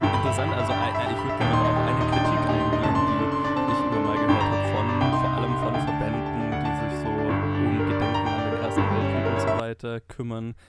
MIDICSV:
0, 0, Header, 1, 2, 480
1, 0, Start_track
1, 0, Key_signature, -2, "minor"
1, 0, Tempo, 467290
1, 12, Time_signature, 6, 3, 24, 8
1, 1932, Tempo, 479233
1, 4812, Tempo, 508044
1, 7212, Tempo, 485044
1, 9489, End_track
2, 0, Start_track
2, 0, Title_t, "Grand piano"
2, 0, Program_c, 0, 0
2, 0, Control_c, 0, 64, 127
2, 18, Note_on_c, 0, 31, 85
2, 32, Control_c, 0, 64, 0
2, 32, Note_on_c, 0, 43, 96
2, 35, Note_on_c, 0, 79, 87
2, 145, Note_on_c, 0, 83, 106
2, 170, Control_c, 0, 64, 127
2, 216, Note_off_c, 0, 79, 0
2, 265, Note_on_c, 0, 76, 81
2, 329, Note_off_c, 0, 83, 0
2, 393, Note_on_c, 0, 67, 77
2, 448, Note_off_c, 0, 76, 0
2, 499, Note_on_c, 0, 83, 84
2, 572, Note_off_c, 0, 67, 0
2, 610, Note_on_c, 0, 76, 84
2, 685, Note_off_c, 0, 83, 0
2, 721, Note_on_c, 0, 79, 93
2, 728, Note_on_c, 0, 62, 75
2, 801, Note_off_c, 0, 76, 0
2, 846, Note_on_c, 0, 83, 91
2, 848, Note_off_c, 0, 62, 0
2, 917, Note_off_c, 0, 79, 0
2, 972, Note_on_c, 0, 76, 89
2, 1040, Note_off_c, 0, 83, 0
2, 1093, Note_on_c, 0, 67, 85
2, 1163, Note_off_c, 0, 76, 0
2, 1219, Note_on_c, 0, 83, 86
2, 1284, Note_off_c, 0, 67, 0
2, 1329, Note_on_c, 0, 76, 81
2, 1408, Note_off_c, 0, 83, 0
2, 1414, Note_off_c, 0, 31, 0
2, 1421, Note_off_c, 0, 43, 0
2, 1439, Note_on_c, 0, 27, 97
2, 1444, Note_on_c, 0, 79, 94
2, 1451, Note_off_c, 0, 76, 0
2, 1451, Note_on_c, 0, 39, 99
2, 1468, Control_c, 0, 64, 0
2, 1572, Note_on_c, 0, 63, 81
2, 1575, Note_on_c, 0, 84, 113
2, 1641, Note_off_c, 0, 79, 0
2, 1652, Control_c, 0, 64, 127
2, 1692, Note_on_c, 0, 75, 88
2, 1765, Note_off_c, 0, 63, 0
2, 1766, Note_off_c, 0, 84, 0
2, 1812, Note_on_c, 0, 67, 83
2, 1885, Note_off_c, 0, 75, 0
2, 1933, Note_on_c, 0, 84, 85
2, 2004, Note_off_c, 0, 67, 0
2, 2058, Note_on_c, 0, 75, 96
2, 2059, Note_on_c, 0, 63, 87
2, 2123, Note_off_c, 0, 84, 0
2, 2176, Note_on_c, 0, 79, 108
2, 2181, Note_on_c, 0, 62, 77
2, 2246, Note_off_c, 0, 63, 0
2, 2246, Note_off_c, 0, 75, 0
2, 2296, Note_off_c, 0, 62, 0
2, 2297, Note_on_c, 0, 84, 96
2, 2298, Note_on_c, 0, 63, 88
2, 2364, Note_off_c, 0, 79, 0
2, 2421, Note_on_c, 0, 75, 88
2, 2484, Note_off_c, 0, 84, 0
2, 2485, Note_off_c, 0, 63, 0
2, 2539, Note_on_c, 0, 67, 90
2, 2542, Note_on_c, 0, 63, 83
2, 2606, Note_off_c, 0, 75, 0
2, 2654, Note_on_c, 0, 84, 89
2, 2724, Note_off_c, 0, 67, 0
2, 2726, Note_off_c, 0, 63, 0
2, 2779, Note_on_c, 0, 63, 81
2, 2780, Note_on_c, 0, 75, 88
2, 2839, Note_off_c, 0, 27, 0
2, 2841, Note_off_c, 0, 84, 0
2, 2845, Note_off_c, 0, 39, 0
2, 2876, Note_on_c, 0, 30, 98
2, 2886, Note_on_c, 0, 42, 104
2, 2887, Note_on_c, 0, 81, 101
2, 2892, Note_off_c, 0, 63, 0
2, 2892, Note_off_c, 0, 75, 0
2, 2905, Control_c, 0, 64, 0
2, 2999, Note_on_c, 0, 62, 78
2, 3004, Note_on_c, 0, 84, 110
2, 3045, Control_c, 0, 64, 127
2, 3077, Note_off_c, 0, 81, 0
2, 3131, Note_on_c, 0, 74, 92
2, 3193, Note_off_c, 0, 62, 0
2, 3196, Note_off_c, 0, 84, 0
2, 3241, Note_on_c, 0, 69, 81
2, 3319, Note_off_c, 0, 74, 0
2, 3371, Note_on_c, 0, 84, 89
2, 3433, Note_off_c, 0, 69, 0
2, 3497, Note_on_c, 0, 62, 82
2, 3498, Note_on_c, 0, 74, 89
2, 3558, Note_off_c, 0, 84, 0
2, 3615, Note_on_c, 0, 60, 72
2, 3619, Note_on_c, 0, 81, 98
2, 3681, Note_off_c, 0, 62, 0
2, 3682, Note_off_c, 0, 74, 0
2, 3728, Note_off_c, 0, 60, 0
2, 3735, Note_on_c, 0, 62, 81
2, 3736, Note_on_c, 0, 84, 89
2, 3802, Note_off_c, 0, 81, 0
2, 3852, Note_on_c, 0, 74, 82
2, 3921, Note_off_c, 0, 62, 0
2, 3921, Note_off_c, 0, 84, 0
2, 3977, Note_on_c, 0, 69, 88
2, 3978, Note_on_c, 0, 62, 78
2, 4040, Note_off_c, 0, 74, 0
2, 4101, Note_on_c, 0, 84, 86
2, 4164, Note_off_c, 0, 69, 0
2, 4165, Note_off_c, 0, 62, 0
2, 4218, Note_on_c, 0, 62, 78
2, 4220, Note_on_c, 0, 74, 85
2, 4282, Note_off_c, 0, 30, 0
2, 4287, Note_off_c, 0, 42, 0
2, 4287, Note_off_c, 0, 84, 0
2, 4334, Note_off_c, 0, 62, 0
2, 4335, Note_off_c, 0, 74, 0
2, 4335, Note_on_c, 0, 31, 90
2, 4343, Note_on_c, 0, 79, 86
2, 4346, Control_c, 0, 64, 0
2, 4353, Note_on_c, 0, 43, 93
2, 4458, Note_on_c, 0, 62, 72
2, 4461, Note_on_c, 0, 82, 104
2, 4498, Control_c, 0, 64, 127
2, 4530, Note_off_c, 0, 79, 0
2, 4578, Note_on_c, 0, 74, 85
2, 4647, Note_off_c, 0, 62, 0
2, 4649, Note_off_c, 0, 82, 0
2, 4701, Note_on_c, 0, 67, 73
2, 4768, Note_off_c, 0, 74, 0
2, 4816, Note_on_c, 0, 82, 78
2, 4886, Note_off_c, 0, 67, 0
2, 4935, Note_on_c, 0, 62, 70
2, 4935, Note_on_c, 0, 74, 83
2, 4999, Note_off_c, 0, 82, 0
2, 5027, Note_off_c, 0, 31, 0
2, 5035, Note_off_c, 0, 43, 0
2, 5048, Note_off_c, 0, 62, 0
2, 5048, Note_off_c, 0, 74, 0
2, 5049, Note_on_c, 0, 79, 91
2, 5051, Note_on_c, 0, 36, 94
2, 5063, Control_c, 0, 64, 0
2, 5161, Note_on_c, 0, 63, 73
2, 5162, Note_on_c, 0, 84, 99
2, 5230, Control_c, 0, 64, 127
2, 5234, Note_off_c, 0, 79, 0
2, 5281, Note_on_c, 0, 75, 72
2, 5350, Note_off_c, 0, 63, 0
2, 5351, Note_off_c, 0, 84, 0
2, 5397, Note_on_c, 0, 67, 75
2, 5470, Note_off_c, 0, 75, 0
2, 5515, Note_on_c, 0, 84, 67
2, 5587, Note_off_c, 0, 67, 0
2, 5632, Note_on_c, 0, 75, 67
2, 5634, Note_on_c, 0, 63, 66
2, 5706, Note_off_c, 0, 84, 0
2, 5736, Note_off_c, 0, 36, 0
2, 5741, Note_on_c, 0, 79, 74
2, 5745, Note_on_c, 0, 38, 81
2, 5752, Note_off_c, 0, 75, 0
2, 5754, Note_off_c, 0, 63, 0
2, 5771, Control_c, 0, 64, 0
2, 5867, Note_on_c, 0, 81, 89
2, 5870, Note_on_c, 0, 62, 61
2, 5917, Control_c, 0, 64, 127
2, 5940, Note_off_c, 0, 79, 0
2, 6003, Note_on_c, 0, 74, 68
2, 6064, Note_off_c, 0, 81, 0
2, 6066, Note_off_c, 0, 62, 0
2, 6115, Note_on_c, 0, 67, 63
2, 6193, Note_off_c, 0, 74, 0
2, 6232, Note_on_c, 0, 81, 66
2, 6311, Note_off_c, 0, 67, 0
2, 6361, Note_on_c, 0, 62, 64
2, 6366, Note_on_c, 0, 74, 72
2, 6430, Note_off_c, 0, 81, 0
2, 6455, Note_off_c, 0, 38, 0
2, 6478, Note_on_c, 0, 78, 78
2, 6481, Note_on_c, 0, 38, 78
2, 6482, Note_off_c, 0, 62, 0
2, 6484, Note_off_c, 0, 74, 0
2, 6498, Control_c, 0, 64, 0
2, 6601, Note_on_c, 0, 81, 90
2, 6603, Note_on_c, 0, 62, 66
2, 6675, Note_off_c, 0, 78, 0
2, 6692, Control_c, 0, 64, 127
2, 6727, Note_on_c, 0, 74, 66
2, 6799, Note_off_c, 0, 81, 0
2, 6800, Note_off_c, 0, 62, 0
2, 6852, Note_on_c, 0, 66, 66
2, 6924, Note_off_c, 0, 74, 0
2, 6981, Note_on_c, 0, 81, 63
2, 7047, Note_off_c, 0, 66, 0
2, 7102, Note_on_c, 0, 74, 67
2, 7107, Note_on_c, 0, 62, 60
2, 7170, Note_off_c, 0, 81, 0
2, 7191, Note_off_c, 0, 38, 0
2, 7201, Note_on_c, 0, 31, 84
2, 7217, Note_off_c, 0, 74, 0
2, 7217, Note_on_c, 0, 43, 88
2, 7219, Note_off_c, 0, 62, 0
2, 7234, Control_c, 0, 64, 0
2, 7339, Note_on_c, 0, 50, 69
2, 7391, Control_c, 0, 64, 127
2, 7459, Note_on_c, 0, 62, 75
2, 7533, Note_off_c, 0, 50, 0
2, 7574, Note_on_c, 0, 67, 70
2, 7654, Note_off_c, 0, 62, 0
2, 7703, Note_on_c, 0, 70, 76
2, 7773, Note_off_c, 0, 67, 0
2, 7815, Note_on_c, 0, 74, 81
2, 7898, Note_off_c, 0, 70, 0
2, 7925, Note_on_c, 0, 79, 83
2, 8014, Note_off_c, 0, 74, 0
2, 8051, Note_on_c, 0, 82, 109
2, 8129, Note_off_c, 0, 79, 0
2, 8167, Note_on_c, 0, 79, 83
2, 8252, Note_off_c, 0, 82, 0
2, 8286, Note_on_c, 0, 74, 86
2, 8370, Note_off_c, 0, 79, 0
2, 8422, Note_on_c, 0, 70, 74
2, 8491, Note_off_c, 0, 74, 0
2, 8550, Note_on_c, 0, 67, 74
2, 8619, Note_off_c, 0, 70, 0
2, 8625, Note_off_c, 0, 31, 0
2, 8633, Note_off_c, 0, 43, 0
2, 8663, Note_on_c, 0, 31, 91
2, 8671, Note_off_c, 0, 67, 0
2, 8676, Note_on_c, 0, 43, 95
2, 8690, Control_c, 0, 64, 0
2, 8801, Note_on_c, 0, 55, 75
2, 8829, Control_c, 0, 64, 127
2, 8908, Note_on_c, 0, 61, 83
2, 8984, Note_off_c, 0, 55, 0
2, 9038, Note_on_c, 0, 64, 76
2, 9095, Note_off_c, 0, 61, 0
2, 9148, Note_on_c, 0, 70, 85
2, 9217, Note_off_c, 0, 64, 0
2, 9257, Note_on_c, 0, 73, 87
2, 9331, Note_off_c, 0, 70, 0
2, 9367, Note_on_c, 0, 76, 100
2, 9445, Note_off_c, 0, 73, 0
2, 9489, Note_off_c, 0, 31, 0
2, 9489, Note_off_c, 0, 43, 0
2, 9489, Note_off_c, 0, 76, 0
2, 9489, End_track
0, 0, End_of_file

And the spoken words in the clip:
Interessant, also ich würde gerne noch auf eine Kritik eingehen, die ich immer mal gehört habe von, vor allem von Verbänden, die sich so um Gedenken an den Ersten Weltkrieg und so weiter kümmern.